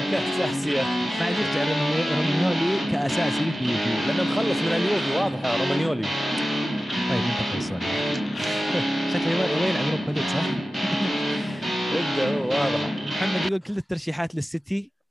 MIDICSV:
0, 0, Header, 1, 2, 480
1, 0, Start_track
1, 0, Tempo, 588235
1, 125, Time_signature, 4, 2, 24, 8
1, 11007, End_track
2, 0, Start_track
2, 0, Title_t, "Distorted electric guitar"
2, 0, Program_c, 0, 30
2, 0, Note_on_c, 0, 43, 104
2, 0, Note_on_c, 0, 50, 100
2, 0, Note_on_c, 0, 55, 102
2, 117, Note_off_c, 0, 43, 0
2, 121, Note_off_c, 0, 50, 0
2, 122, Note_off_c, 0, 55, 0
2, 125, Note_on_c, 0, 42, 105
2, 132, Note_on_c, 0, 49, 98
2, 136, Note_on_c, 0, 54, 98
2, 358, Note_off_c, 0, 42, 0
2, 358, Note_off_c, 0, 49, 0
2, 364, Note_off_c, 0, 54, 0
2, 368, Note_on_c, 0, 42, 71
2, 368, Note_on_c, 0, 49, 76
2, 559, Note_off_c, 0, 42, 0
2, 559, Note_off_c, 0, 49, 0
2, 608, Note_on_c, 0, 47, 92
2, 612, Note_on_c, 0, 54, 96
2, 618, Note_on_c, 0, 59, 107
2, 840, Note_off_c, 0, 47, 0
2, 842, Note_off_c, 0, 54, 0
2, 845, Note_off_c, 0, 59, 0
2, 855, Note_on_c, 0, 45, 82
2, 859, Note_on_c, 0, 52, 91
2, 867, Note_on_c, 0, 57, 100
2, 1082, Note_off_c, 0, 52, 0
2, 1084, Note_off_c, 0, 45, 0
2, 1085, Note_on_c, 0, 49, 85
2, 1088, Note_off_c, 0, 57, 0
2, 1091, Note_on_c, 0, 56, 94
2, 1096, Note_on_c, 0, 61, 99
2, 1319, Note_off_c, 0, 49, 0
2, 1322, Note_off_c, 0, 56, 0
2, 1325, Note_off_c, 0, 61, 0
2, 1325, Note_on_c, 0, 50, 101
2, 1333, Note_on_c, 0, 57, 105
2, 1333, Note_on_c, 0, 62, 112
2, 1559, Note_off_c, 0, 50, 0
2, 1563, Note_off_c, 0, 62, 0
2, 1564, Note_off_c, 0, 57, 0
2, 1565, Note_on_c, 0, 52, 104
2, 1570, Note_on_c, 0, 59, 97
2, 1574, Note_on_c, 0, 64, 110
2, 1800, Note_off_c, 0, 52, 0
2, 1802, Note_off_c, 0, 59, 0
2, 1804, Note_off_c, 0, 64, 0
2, 1811, Note_on_c, 0, 42, 86
2, 1822, Note_on_c, 0, 49, 103
2, 1824, Note_on_c, 0, 54, 105
2, 2042, Note_off_c, 0, 42, 0
2, 2047, Note_on_c, 0, 37, 82
2, 2048, Note_off_c, 0, 49, 0
2, 2049, Note_off_c, 0, 54, 0
2, 2054, Note_on_c, 0, 44, 90
2, 2060, Note_on_c, 0, 49, 96
2, 2272, Note_off_c, 0, 37, 0
2, 2279, Note_off_c, 0, 44, 0
2, 2282, Note_on_c, 0, 37, 64
2, 2287, Note_off_c, 0, 49, 0
2, 2289, Note_on_c, 0, 44, 76
2, 2478, Note_off_c, 0, 37, 0
2, 2481, Note_off_c, 0, 44, 0
2, 2520, Note_on_c, 0, 38, 96
2, 2524, Note_on_c, 0, 45, 93
2, 2529, Note_on_c, 0, 50, 102
2, 2758, Note_off_c, 0, 38, 0
2, 2760, Note_off_c, 0, 45, 0
2, 2762, Note_off_c, 0, 50, 0
2, 2766, Note_on_c, 0, 37, 54
2, 2771, Note_on_c, 0, 44, 66
2, 2960, Note_off_c, 0, 37, 0
2, 2962, Note_off_c, 0, 44, 0
2, 2995, Note_on_c, 0, 44, 84
2, 3008, Note_on_c, 0, 51, 86
2, 3008, Note_on_c, 0, 56, 87
2, 3235, Note_off_c, 0, 44, 0
2, 3238, Note_on_c, 0, 37, 92
2, 3242, Note_off_c, 0, 51, 0
2, 3242, Note_off_c, 0, 56, 0
2, 3246, Note_on_c, 0, 44, 107
2, 3250, Note_on_c, 0, 49, 91
2, 3717, Note_off_c, 0, 37, 0
2, 3721, Note_off_c, 0, 44, 0
2, 3723, Note_off_c, 0, 49, 0
2, 3727, Note_on_c, 0, 38, 89
2, 3731, Note_on_c, 0, 45, 107
2, 3736, Note_on_c, 0, 50, 101
2, 3956, Note_off_c, 0, 38, 0
2, 3960, Note_on_c, 0, 37, 88
2, 3964, Note_off_c, 0, 45, 0
2, 3966, Note_off_c, 0, 50, 0
2, 3968, Note_on_c, 0, 44, 87
2, 3976, Note_on_c, 0, 49, 93
2, 4196, Note_off_c, 0, 37, 0
2, 4202, Note_off_c, 0, 44, 0
2, 4205, Note_on_c, 0, 37, 64
2, 4206, Note_off_c, 0, 49, 0
2, 4211, Note_on_c, 0, 44, 69
2, 4400, Note_off_c, 0, 37, 0
2, 4403, Note_off_c, 0, 44, 0
2, 4439, Note_on_c, 0, 42, 85
2, 4449, Note_on_c, 0, 49, 96
2, 4449, Note_on_c, 0, 54, 104
2, 4678, Note_off_c, 0, 42, 0
2, 4682, Note_off_c, 0, 49, 0
2, 4683, Note_off_c, 0, 54, 0
2, 4693, Note_on_c, 0, 44, 56
2, 4694, Note_on_c, 0, 37, 56
2, 4884, Note_off_c, 0, 37, 0
2, 4884, Note_off_c, 0, 44, 0
2, 4927, Note_on_c, 0, 37, 87
2, 4934, Note_on_c, 0, 44, 77
2, 4941, Note_on_c, 0, 49, 93
2, 5154, Note_off_c, 0, 37, 0
2, 5158, Note_on_c, 0, 38, 95
2, 5161, Note_off_c, 0, 44, 0
2, 5164, Note_on_c, 0, 45, 100
2, 5166, Note_off_c, 0, 49, 0
2, 5169, Note_on_c, 0, 50, 102
2, 5397, Note_off_c, 0, 38, 0
2, 5400, Note_off_c, 0, 45, 0
2, 5403, Note_off_c, 0, 50, 0
2, 5415, Note_on_c, 0, 37, 69
2, 5418, Note_on_c, 0, 44, 71
2, 5605, Note_off_c, 0, 37, 0
2, 5606, Note_off_c, 0, 44, 0
2, 5652, Note_on_c, 0, 47, 97
2, 5655, Note_on_c, 0, 54, 109
2, 5663, Note_on_c, 0, 59, 106
2, 5884, Note_off_c, 0, 47, 0
2, 5885, Note_off_c, 0, 54, 0
2, 5890, Note_off_c, 0, 59, 0
2, 5894, Note_on_c, 0, 37, 81
2, 5901, Note_on_c, 0, 44, 89
2, 5907, Note_on_c, 0, 49, 94
2, 6125, Note_off_c, 0, 37, 0
2, 6129, Note_off_c, 0, 44, 0
2, 6132, Note_off_c, 0, 49, 0
2, 6143, Note_on_c, 0, 37, 61
2, 6148, Note_on_c, 0, 44, 73
2, 6329, Note_off_c, 0, 37, 0
2, 6331, Note_off_c, 0, 44, 0
2, 6371, Note_on_c, 0, 38, 91
2, 6381, Note_on_c, 0, 45, 98
2, 6385, Note_on_c, 0, 50, 90
2, 6604, Note_off_c, 0, 38, 0
2, 6608, Note_off_c, 0, 45, 0
2, 6610, Note_off_c, 0, 50, 0
2, 6615, Note_on_c, 0, 37, 60
2, 6616, Note_on_c, 0, 44, 62
2, 6804, Note_off_c, 0, 37, 0
2, 6805, Note_off_c, 0, 44, 0
2, 6848, Note_on_c, 0, 44, 81
2, 6853, Note_on_c, 0, 51, 89
2, 6863, Note_on_c, 0, 56, 94
2, 7082, Note_off_c, 0, 44, 0
2, 7084, Note_off_c, 0, 51, 0
2, 7089, Note_off_c, 0, 56, 0
2, 7092, Note_on_c, 0, 37, 93
2, 7098, Note_on_c, 0, 44, 92
2, 7101, Note_on_c, 0, 49, 110
2, 7563, Note_off_c, 0, 37, 0
2, 7566, Note_off_c, 0, 44, 0
2, 7567, Note_on_c, 0, 38, 96
2, 7568, Note_off_c, 0, 49, 0
2, 7571, Note_on_c, 0, 45, 97
2, 7577, Note_on_c, 0, 50, 102
2, 7801, Note_off_c, 0, 38, 0
2, 7803, Note_off_c, 0, 45, 0
2, 7805, Note_on_c, 0, 37, 100
2, 7806, Note_off_c, 0, 50, 0
2, 7817, Note_on_c, 0, 44, 96
2, 7819, Note_on_c, 0, 49, 102
2, 8040, Note_off_c, 0, 37, 0
2, 8046, Note_off_c, 0, 44, 0
2, 8046, Note_off_c, 0, 49, 0
2, 8055, Note_on_c, 0, 37, 63
2, 8059, Note_on_c, 0, 44, 67
2, 8244, Note_off_c, 0, 37, 0
2, 8246, Note_off_c, 0, 44, 0
2, 8294, Note_on_c, 0, 42, 100
2, 8301, Note_on_c, 0, 49, 96
2, 8307, Note_on_c, 0, 54, 101
2, 8524, Note_off_c, 0, 42, 0
2, 8527, Note_off_c, 0, 49, 0
2, 8530, Note_off_c, 0, 54, 0
2, 8538, Note_on_c, 0, 37, 65
2, 8539, Note_on_c, 0, 44, 69
2, 8725, Note_off_c, 0, 37, 0
2, 8726, Note_off_c, 0, 44, 0
2, 8768, Note_on_c, 0, 37, 79
2, 8772, Note_on_c, 0, 44, 85
2, 8776, Note_on_c, 0, 49, 96
2, 9001, Note_off_c, 0, 37, 0
2, 9003, Note_off_c, 0, 44, 0
2, 9005, Note_off_c, 0, 49, 0
2, 9010, Note_on_c, 0, 38, 93
2, 9021, Note_on_c, 0, 45, 105
2, 9026, Note_on_c, 0, 50, 97
2, 9242, Note_off_c, 0, 38, 0
2, 9247, Note_off_c, 0, 45, 0
2, 9249, Note_off_c, 0, 50, 0
2, 9253, Note_on_c, 0, 37, 71
2, 9254, Note_on_c, 0, 44, 75
2, 9443, Note_off_c, 0, 37, 0
2, 9443, Note_off_c, 0, 44, 0
2, 9485, Note_on_c, 0, 47, 89
2, 9491, Note_on_c, 0, 54, 103
2, 9497, Note_on_c, 0, 59, 116
2, 9719, Note_off_c, 0, 47, 0
2, 9722, Note_off_c, 0, 54, 0
2, 9725, Note_off_c, 0, 59, 0
2, 9730, Note_on_c, 0, 37, 84
2, 9739, Note_on_c, 0, 44, 88
2, 9741, Note_on_c, 0, 49, 79
2, 9961, Note_off_c, 0, 37, 0
2, 9966, Note_off_c, 0, 44, 0
2, 9967, Note_off_c, 0, 49, 0
2, 9971, Note_on_c, 0, 37, 66
2, 9975, Note_on_c, 0, 44, 67
2, 10161, Note_off_c, 0, 37, 0
2, 10163, Note_off_c, 0, 44, 0
2, 10210, Note_on_c, 0, 38, 100
2, 10220, Note_on_c, 0, 45, 102
2, 10223, Note_on_c, 0, 50, 115
2, 10441, Note_off_c, 0, 38, 0
2, 10446, Note_off_c, 0, 45, 0
2, 10448, Note_off_c, 0, 50, 0
2, 10453, Note_on_c, 0, 37, 61
2, 10458, Note_on_c, 0, 44, 63
2, 10642, Note_off_c, 0, 37, 0
2, 10644, Note_off_c, 0, 44, 0
2, 10698, Note_on_c, 0, 44, 81
2, 10700, Note_on_c, 0, 51, 100
2, 10706, Note_on_c, 0, 56, 87
2, 10925, Note_off_c, 0, 44, 0
2, 10926, Note_off_c, 0, 51, 0
2, 10929, Note_off_c, 0, 56, 0
2, 10930, Note_on_c, 0, 37, 101
2, 10933, Note_on_c, 0, 44, 101
2, 10942, Note_on_c, 0, 49, 115
2, 11007, Note_off_c, 0, 37, 0
2, 11007, Note_off_c, 0, 44, 0
2, 11007, Note_off_c, 0, 49, 0
2, 11007, End_track
0, 0, End_of_file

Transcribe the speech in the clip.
كأساسي ما عاد يرجع رومانيولي كأساسي في في لأنه مخلص من اليوفي واضحة رومانيولي طيب ننتقل للسؤال اللي شكله يبغى يبغى يلعب Europa League صح؟ وده هو واضحة. محمد يقول كل الترشيحات للسيتي